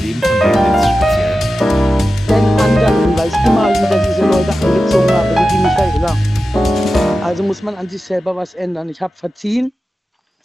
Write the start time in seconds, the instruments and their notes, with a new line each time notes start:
Already playing: upright bass D#2
0.22 upright bass F2, grand piano C5, kick, hi-hat pedal, ride
0.41 grand piano G3 A#3 D4 D#5
0.45 grand piano F4
0.53 upright bass D2, grand piano G5, kick, ride
0.74 grand piano F5
0.83 upright bass A#1, grand piano G5, kick, hi-hat pedal, ride
1.01 grand piano D#5, kick, crash
1.12 upright bass G1
1.41 upright bass A#1, kick, hi-hat pedal, ride
1.58 grand piano G3 A#3 D4 E4, ride
1.70 upright bass C2, kick, ride
1.99 upright bass G1, kick, hi-hat pedal, ride
2.17 ride
2.28 upright bass G#1, grand piano G#3 A#3 D#4 G4, kick, ride
2.58 upright bass C2, grand piano C5, kick, snare, hi-hat pedal, ride
2.76 grand piano D#5, kick
2.86 upright bass D#2, grand piano G#3 A#3 D#4 G4 G5, kick, ride
3.05 kick
3.16 upright bass F2, kick, hi-hat pedal, ride
3.26 upright bass D#2
3.33 upright bass C2, grand piano G#5, ride
3.44 upright bass A#2, grand piano G#3 C4 D#4 F4 G5, kick, ride
3.63 grand piano F5, muted upright bass stroke
3.74 upright bass G2, kick, hi-hat pedal, ride
3.83 grand piano D5
3.91 grand piano D#5, ride
4.03 upright bass F2, kick, ride
4.20 grand piano G#3 C4 D#4 G4
4.32 upright bass D#2, kick, hi-hat pedal, ride
4.50 snare
4.61 upright bass C#2, grand piano G#3 A#3 C#4 E4, kick, ride
4.80 muted upright bass stroke
4.91 upright bass C2, grand piano C#5, kick, hi-hat pedal, ride
5.08 grand piano E5, ride
5.20 upright bass A#1, kick
5.36 grand piano G#5
5.49 upright bass F#1, kick, hi-hat pedal, ride
5.64 grand piano F#5
5.76 upright bass E1, grand piano G#5, kick, ride
5.96 kick
6.08 upright bass G#1, kick, hi-hat pedal, ride
6.25 ride
6.35 upright bass B1, kick, ride
6.54 grand piano G#3 C#4 D4 F#4
6.65 upright bass F#2, kick, hi-hat pedal, ride
6.75 snare
6.83 snare, ride
6.94 upright bass D#2, grand piano G3 A#3 D4 F4 D#5, kick, snare, crash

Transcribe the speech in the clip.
Leben von wem jetzt speziell? Den anderen, weil ich immer wieder diese Leute angezogen habe, wie die Michaela. Mhm. Also muss man an sich selber was ändern. Ich habe verziehen,